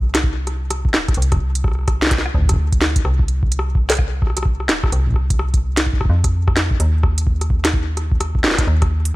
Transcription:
0.00 0.95 C2 medium
0.00 kick loud
0.15 cross-stick medium
0.15 snare loud
0.15 closed hi-hat medium
0.24 kick loud
0.47 cross-stick medium
0.47 closed hi-hat medium
0.70 cross-stick medium
0.70 closed hi-hat medium
0.85 kick loud
0.94 1.11 D1 medium
0.94 snare loud
1.08 kick loud
1.08 cross-stick soft
1.08 closed hi-hat soft
1.14 2.29 C2 medium
1.14 closed hi-hat medium
1.22 closed hi-hat medium
1.32 kick loud
1.32 cross-stick medium
1.32 closed hi-hat medium
1.34 kick medium
1.36 kick medium
1.39 kick medium
1.55 closed hi-hat medium
1.64 kick loud
1.64 cross-stick medium
1.68 cross-stick soft
1.71 cross-stick soft
1.75 cross-stick soft
1.79 cross-stick soft
1.81 cross-stick soft
1.83 cross-stick soft
1.85 cross-stick soft
1.88 kick loud
1.88 cross-stick medium
1.88 closed hi-hat medium
2.02 snare loud
2.07 snare medium
2.11 kick loud
2.11 snare medium
2.11 closed hi-hat medium
2.18 snare medium
2.26 cross-stick medium
2.35 3.00 D2 loud
2.35 kick soft
2.38 kick medium
2.42 kick medium
2.45 kick medium
2.49 kick medium
2.49 cross-stick medium
2.49 closed hi-hat medium
2.51 kick medium
2.54 kick medium
2.56 kick loud
2.73 kick loud
2.73 closed hi-hat medium
2.81 cross-stick soft
2.81 snare loud
2.96 kick loud
2.96 closed hi-hat medium
3.05 4.70 C2 medium
3.05 cross-stick medium
3.19 kick loud
3.28 closed hi-hat medium
3.43 kick loud
3.52 closed hi-hat medium
3.59 cross-stick medium
3.75 kick loud
3.90 snare loud
3.90 closed hi-hat medium
3.91 closed hi-hat medium
3.95 closed hi-hat soft
3.97 kick loud
3.97 cross-stick medium
3.97 closed hi-hat soft
4.22 kick loud
4.22 cross-stick soft
4.27 cross-stick soft
4.30 cross-stick soft
4.37 cross-stick soft
4.37 cross-stick medium
4.37 closed hi-hat medium
4.43 kick loud
4.43 cross-stick medium
4.60 cross-stick soft
4.69 4.86 D1 medium
4.69 snare loud
4.69 closed hi-hat soft
4.83 kick loud
4.83 cross-stick medium
4.86 cross-stick medium
4.88 cross-stick soft
4.90 cross-stick soft
4.92 6.04 C2 medium
4.92 cross-stick soft
4.92 closed hi-hat medium
4.96 cross-stick soft
5.00 cross-stick soft
5.03 kick soft
5.03 cross-stick soft
5.09 kick medium
5.10 kick medium
5.12 kick medium
5.14 kick medium
5.14 cross-stick soft
5.30 kick loud
5.30 closed hi-hat medium
5.39 cross-stick medium
5.54 kick loud
5.54 closed hi-hat medium
5.77 snare loud
5.77 closed hi-hat medium
5.86 kick medium
5.93 kick medium
6.01 kick medium
6.01 cross-stick medium
6.05 kick loud
6.10 6.75 F2 loud
6.24 kick loud
6.24 cross-stick soft
6.24 closed hi-hat medium
6.48 kick loud
6.48 cross-stick medium
6.57 snare loud
6.57 closed hi-hat soft
6.71 kick loud
6.80 8.45 D#2 medium
6.80 cross-stick soft
6.80 closed hi-hat medium
7.03 kick loud
7.03 cross-stick medium
7.18 closed hi-hat medium
7.27 kick loud
7.41 cross-stick soft
7.41 closed hi-hat soft
7.50 kick loud
7.65 cross-stick medium
7.65 snare loud
7.65 closed hi-hat medium
7.74 kick loud
7.97 cross-stick medium
7.97 closed hi-hat soft
8.12 kick loud
8.20 cross-stick medium
8.20 closed hi-hat medium
8.35 kick medium
8.44 8.61 F1 medium
8.44 snare loud
8.48 snare medium
8.51 snare medium
8.55 kick loud
8.55 cross-stick soft
8.55 snare medium
8.58 snare soft
8.58 closed hi-hat medium
8.61 snare soft
8.63 snare soft
8.65 9.16 D#2 medium
8.65 snare soft
8.82 kick loud
8.82 cross-stick medium
8.82 closed hi-hat soft
9.05 closed hi-hat medium

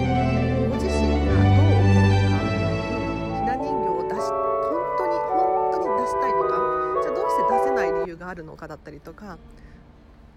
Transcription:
0.00 0.73 E1 soft
0.00 0.73 E2 soft
0.00 0.14 G3 soft
0.00 0.69 C4 soft
0.00 0.69 G4 soft
0.00 0.69 C5 soft
0.06 0.19 F#5 medium
0.18 1.24 A3 soft
0.18 0.37 E5 medium
0.37 0.55 D5 medium
0.55 0.62 C5 medium
0.72 1.26 D2 medium
0.72 1.27 D2 medium
0.72 2.38 D4 soft
0.72 1.24 F#4 medium
0.72 1.24 A4 soft
0.72 0.78 D5 medium
0.85 1.13 E5 medium
1.14 1.28 F#5 medium
1.26 2.42 G1 soft
1.26 2.42 G2 medium
1.26 2.38 G3 soft
1.26 2.37 G4 medium
1.26 2.38 B4 medium
1.26 1.41 D5 medium
1.40 1.69 F#5 medium
1.69 1.83 G5 medium
1.82 2.11 A5 medium
2.11 2.41 G5 medium
2.40 3.37 A1 soft
2.40 3.37 A2 soft
2.40 3.35 E3 soft
2.40 3.35 C#4 soft
2.40 3.35 E4 soft
2.40 3.35 A4 soft
2.40 3.28 E5 medium
3.30 3.61 G5 soft
3.59 4.13 D3 soft
3.59 4.18 F#4 soft
3.59 4.13 A4 soft
3.59 4.18 A5 soft
4.16 4.74 C#3 soft
4.16 4.46 G4 soft
4.16 4.74 E5 soft
4.16 4.73 C#6 medium
4.44 4.74 A4 soft
4.72 5.30 D3 soft
4.72 5.30 B4 soft
4.72 5.87 D5 soft
4.72 5.02 B5 medium
5.00 5.29 A5 medium
5.29 5.86 F#3 soft
5.29 5.83 A4 soft
5.29 5.58 F#5 medium
5.57 5.85 A5 medium
5.84 6.42 E3 medium
5.84 5.97 G4 soft
5.84 6.40 B4 soft
5.84 6.43 B5 medium
6.12 6.41 G4 medium
6.40 6.95 D#3 medium
6.40 6.96 F#4 medium
6.40 6.97 B4 soft
6.40 6.95 D#6 medium
6.95 8.02 E3 medium
6.95 7.52 A4 soft
6.95 7.52 C#5 soft
6.95 7.02 C#6 medium
7.23 7.49 B5 medium
7.50 8.04 G4 medium
7.50 8.03 B4 medium
7.50 7.57 G5 medium

